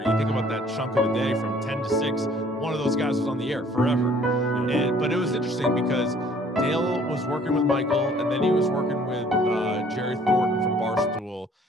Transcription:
X:1
M:4/4
L:1/16
Q:1/4=64
K:Bm
V:1 name="Upright piano"
e4 c4 A6 z2 | z2 B6 d4 e4- | e c d6 f4 f3 d |]
V:2 name="Upright piano"
A,,4 [A,CE]4 [A,CE]4 [A,CE]4 | B,,4 [F,B,D]4 [F,B,D]4 [F,B,D]4 | D,4 [F,A,F]4 [F,A,F]4 [F,A,F]4 |]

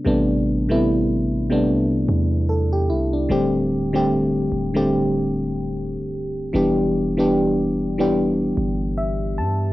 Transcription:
X:1
M:4/4
L:1/16
Q:"Swing 16ths" 1/4=74
K:Am
V:1 name="FM electric piano"
z12 A G E D- | D z12 z3 | z12 e2 a2 |]
V:2 name="FM electric piano"
[C,G,A,B,D]2 z [C,G,A,B,E]3 z [C,G,A,B,D]6 z3 | [D,G,A,CG]2 z [D,G,A,CG]3 z [D,G,A,CG]6 z3 | [E,G,B,DG]2 z [E,G,B,DG]3 z [E,G,B,DG]6 z3 |]
V:3 name="808-style bass" clef=bass
A,,,8 C,,2 E,,4 C,,2 | D,,,6 D,,,6- D,,, C,,,3 | E,,,8- E,,,2 G,,,4 G,,2 |]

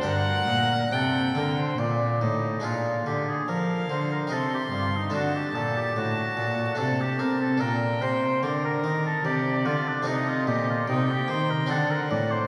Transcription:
X:1
M:3/4
L:1/16
Q:1/4=73
K:Gm
V:1 name="Violin"
^f4 g4 z4 | z4 f4 c'4 | a12 | g4 B4 d4 |
e4 g4 ^f4 |]
V:2 name="Oboe"
B4 A2 B c d2 E2 | F2 G _A B2 c B =A G F E | ^F G A G F4 A G B A | B2 c2 d B2 A G2 F D |
E F G F E G c B A B d c |]
V:3 name="Harpsichord"
[DB]12 | [_A,DF]8 [CE]4 | [A,D]8 [A,D]4 | D12 |
[A,CE]8 [CD]4 |]
V:4 name="Harpsichord" clef=bass
G,,2 B,,2 C,2 D,2 B,,2 A,,2 | B,,2 D,2 F,2 D,2 C,2 G,,2 | D,2 B,,2 A,,2 B,,2 C,2 C2 | B,,2 C,2 D,2 E,2 C,2 D,2 |
C,2 B,,2 C,2 E,2 D,2 A,,2 |]
V:5 name="Cello" clef=bass
G,,2 B,,2 C,2 D,2 B,,2 A,,2 | B,,2 D,2 F,2 D,2 C,2 G,,2 | D,2 B,,2 A,,2 B,,2 C,2 C2 | B,,2 C,2 D,2 E,2 C,2 D,2 |
C,2 B,,2 C,2 E,2 D,2 A,,2 |]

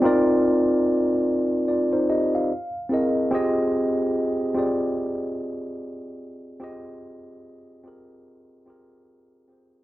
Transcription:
X:1
M:4/4
L:1/16
Q:"Swing 16ths" 1/4=73
K:Fdor
V:1 name="Tine electric piano"
[CEFBd]4- [CEFBd] z3 [Fd] [Ec] [Ge] f2 z [C=E^GB^d]2 | [CFGAe]4- [CFGAe] z [CFGAd]6 z4 | [CFGAe]4- [CFGAe] z [CFGAB]4 [CFGAB]4 [CFGAc]2 |]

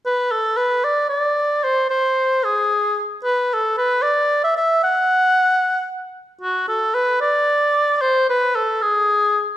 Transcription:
X:1
M:6/8
L:1/16
Q:3/8=75
K:D
V:1 name="Oboe"
B2 A2 B2 d2 d4 | =c2 c4 ^G4- G/2 z3/2 | B2 A2 B2 d3 e e2 | f8 z4 |
F2 A2 B2 d4- d3/2 d/2 | =c2 B2 A2 ^G4- G/2 z3/2 |]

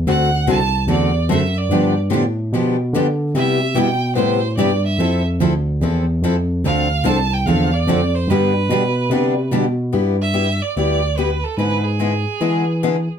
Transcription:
X:1
M:4/4
L:1/8
Q:"Swing" 1/4=146
K:Gmix
V:1 name="Violin"
^f2 a2 d2 e d- | d z6 z | e2 g2 c2 d e- | e z6 z |
f2 a g f d2 c | B6 z2 | [K:Em] z e2 d d2 B A | B ^G6 z |]
V:2 name="Steel-string acoustic guitar"
[D,A,C^FA] z [D,A,CFA] z [D,A,CFA] z [D,A,CFA] z | [D,F,B,DG] z [D,F,B,DG] z [D,F,B,DG] z [D,F,B,DG] z | [C,G,B,EG] z [C,G,B,EG] z [C,G,B,EG] z [C,G,B,EG] z | [F,CEA] z [F,CEA] z [F,CEA] z [F,CEA] z |
[D,F,CDA] z [D,F,CDA] z [D,F,CDA] z [D,F,CDA] z | [D,G,B,DG] z [D,G,B,DG] z [D,G,B,DG] z [D,G,B,DG] z | [K:Em] z8 | z8 |]
V:3 name="Steel-string acoustic guitar"
[D,A,C^FA] z [D,A,CFA] z [D,A,CFA] z [D,A,CFA] z | [D,F,B,DG] z [D,F,B,DG] z [D,F,B,DG] z [D,F,B,DG] z | [C,G,B,EG] z [C,G,B,EG] z [C,G,B,EG] z [C,G,B,EG] z | [F,CEA] z [F,CEA] z [F,CEA] z [F,CEA] z |
[D,F,CDA] z [D,F,CDA] z [D,F,CDA] z [D,F,CDA] z | [D,G,B,DG] z [D,G,B,DG] z [D,G,B,DG] z [D,G,B,DG] z | [K:Em] [G,B,EG] z [G,B,EG] z [G,B,EG] z [G,B,EG] z | [D,^G,B,E^G] z [D,G,B,EG] z [D,G,B,EG] z [D,G,B,EG] z |]
V:4 name="Tine electric piano" clef=bass
D,,2 C,,2 E,,2 ^F,,2 | G,,2 A,,2 B,,2 D,2 | C,2 B,,2 A,,2 G,,2 | F,,2 D,,2 E,,2 F,,2 |
D,,2 C,,2 E,,2 F,,2 | G,,2 B,,2 C,2 B,,2 | [K:Em] G,,4 D,,4 | ^G,,4 E,4 |]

